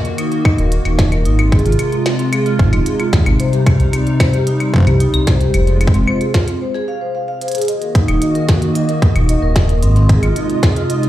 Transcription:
Already playing: analog synth pad D#3 A#3 F#4
0.05 vibraphone A#4, closed hi-hat
0.18 vibraphone D#4, closed hi-hat, claves
0.32 vibraphone D#4, closed hi-hat
0.45 vibraphone D#5, kick, claves
0.58 detuned saw bass D#1, vibraphone A#4, closed hi-hat
0.72 vibraphone F#4, closed hi-hat
0.85 detuned saw bass D#1, vibraphone D#4, closed hi-hat, claves
0.99 vibraphone D#5, kick, snare, closed hi-hat
1.12 vibraphone A#4, closed hi-hat, claves
1.25 detuned saw bass G#1, analog synth pad C3 G#3 F4, vibraphone D#4, closed hi-hat
1.39 vibraphone C4, closed hi-hat, claves
1.52 vibraphone G#4, kick, closed hi-hat
1.59 closed hi-hat
1.66 detuned saw bass G#1, vibraphone F4, closed hi-hat
1.72 closed hi-hat
1.79 vibraphone G#4, closed hi-hat, claves
1.92 vibraphone F4, closed hi-hat
2.06 vibraphone C4, snare, closed hi-hat, claves
2.19 vibraphone C4, closed hi-hat
2.33 vibraphone G#4, closed hi-hat, claves
2.46 vibraphone F4, closed hi-hat
2.59 detuned saw bass G#1, vibraphone D#4, kick
2.73 detuned saw bass D#1, vibraphone C4, closed hi-hat, claves
2.86 vibraphone G#4, closed hi-hat
3.00 vibraphone F4, closed hi-hat, claves
3.13 detuned saw bass D#2, vibraphone D#4, kick, snare, closed hi-hat
3.26 detuned saw bass G#1, vibraphone C4, closed hi-hat, claves
3.40 analog synth pad G3 D#4, vibraphone C5, closed hi-hat
3.53 vibraphone G4, closed hi-hat
3.66 vibraphone C5, kick, closed hi-hat, claves
3.80 detuned saw bass C2, vibraphone G4, closed hi-hat
3.93 vibraphone C4, closed hi-hat, claves
4.07 vibraphone C4, closed hi-hat
4.20 vibraphone C5, kick, snare, closed hi-hat, claves
4.33 vibraphone G4, closed hi-hat
4.47 vibraphone D#4, closed hi-hat
4.60 vibraphone C4, closed hi-hat, claves
4.74 vibraphone C5, kick
4.76 kick
4.78 kick
4.80 kick
4.83 kick
4.85 detuned saw bass C2, vibraphone G4, kick, closed hi-hat, claves
5.00 vibraphone D#4, closed hi-hat
5.14 detuned saw bass C2, vibraphone C4, closed hi-hat, claves
5.27 vibraphone C5, kick, snare, closed hi-hat
5.41 vibraphone G4, closed hi-hat
5.54 detuned saw bass F1, analog synth pad G#3 F4, vibraphone C5, closed hi-hat, claves
5.67 vibraphone G#4, closed hi-hat
5.81 vibraphone C4, closed hi-hat, claves
5.87 kick
5.94 detuned saw bass F1, vibraphone C4, closed hi-hat
6.08 vibraphone C5, claves
6.21 vibraphone G#4, closed hi-hat
6.34 vibraphone F4, kick, snare, closed hi-hat
6.48 vibraphone C4, closed hi-hat
6.61 vibraphone C5
6.75 vibraphone G#4
6.88 vibraphone F5
7.01 vibraphone C5
7.15 vibraphone F5
7.28 vibraphone F5
7.41 vibraphone C5, closed hi-hat
7.48 closed hi-hat
7.52 closed hi-hat
7.55 vibraphone G#4, closed hi-hat
7.58 closed hi-hat
7.62 closed hi-hat
7.65 analog synth pad D#3 A#3 F#4, synth texture D#5, closed hi-hat
7.68 vibraphone D#5, closed hi-hat
7.82 vibraphone A#4, closed hi-hat
7.95 vibraphone D#4, kick, closed hi-hat
8.08 detuned saw bass D#1, vibraphone D#4, closed hi-hat, claves
8.22 vibraphone D#5, closed hi-hat
8.35 vibraphone A#4, closed hi-hat
8.49 vibraphone F#4, kick, snare, closed hi-hat
8.62 vibraphone D#4, closed hi-hat
8.75 vibraphone D#5, closed hi-hat
8.89 vibraphone A#4, closed hi-hat
9.02 vibraphone F#4, kick, closed hi-hat
9.16 detuned saw bass D#1, vibraphone D#4, closed hi-hat, claves
9.29 vibraphone D#5, closed hi-hat
9.42 detuned saw bass D#1, vibraphone A#4
9.56 vibraphone D#5, kick, snare, closed hi-hat
9.69 vibraphone A#4, closed hi-hat
9.83 detuned saw bass G#1, analog synth pad C3 G#3 F4, vibraphone C4, closed hi-hat
9.96 vibraphone C4, closed hi-hat
10.09 vibraphone G#4, kick, closed hi-hat
10.23 detuned saw bass G#1, vibraphone F4, closed hi-hat, claves
10.36 vibraphone D#4, closed hi-hat
10.50 vibraphone C4, closed hi-hat
10.63 vibraphone G#4, kick, snare, closed hi-hat
10.76 vibraphone F4, closed hi-hat
10.90 vibraphone D#4, closed hi-hat
11.03 vibraphone C4, closed hi-hat

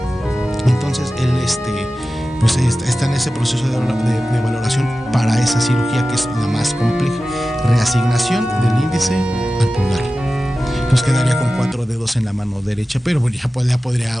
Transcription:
Already playing: lute F#2 F#4 A#4, cello F#2, violin A#4
0.04 oboe C#5
0.20 lute B3 D#4 G#4
0.25 lute G#2, cello G#2, violin G#4, oboe B4
0.47 oboe A#4
0.68 lute F#2, cello F#2, oboe B4
0.91 oboe C#5
1.11 lute F2, cello F2, oboe D#5
1.57 cello C#2
1.99 lute D#2, cello D#2, violin D#4
2.42 lute F2, cello F2, oboe C#5
2.65 oboe A#4
2.86 lute F#2, cello F#2, violin F4, oboe B4
3.31 lute A#2, cello A#2, violin D#4
3.72 cello A2, lute C4 D#4 D#5, oboe F#5
3.76 lute A2
4.19 cello A#2, lute A#2
4.62 cello C3, lute C3, violin C4
5.05 cello A2, lute A2, violin D4, oboe F#5
5.45 lute A#3 D4 A#4, oboe F5
5.50 lute A#2, cello A#2
5.92 cello B2, lute B2
6.13 oboe D#5
6.34 cello D3, lute D3, violin F4, oboe D5
6.57 oboe B4
6.78 cello F3, lute F3, oboe D5
7.18 cello D#3, lute D#3 D#4 A#4, oboe D#5
7.23 violin F#4
7.63 cello B2, lute B2
7.85 oboe F5
8.05 cello A#2, lute A#2, oboe F#5
8.48 cello G#2, lute G#2
8.90 cello F#2, lute F#2, violin A#4
9.32 cello A#2, lute A#2
9.74 lute B2, cello B2, violin G#4
10.17 lute C#3, cello C#3, violin F#4
10.56 lute B2 D#4 B4, oboe F5
10.60 cello B2, violin F4
11.01 cello D#3, lute D#3, violin D#4
11.44 lute F#3, cello F#3

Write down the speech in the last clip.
Entonces, él este, pues está, en ese proceso de valoración para esa cirugía que es la más compleja. Reasignación del índice al pulgar. Entonces quedaría con cuatro dedos en la mano derecha, pero bueno, ya, pod- ya podría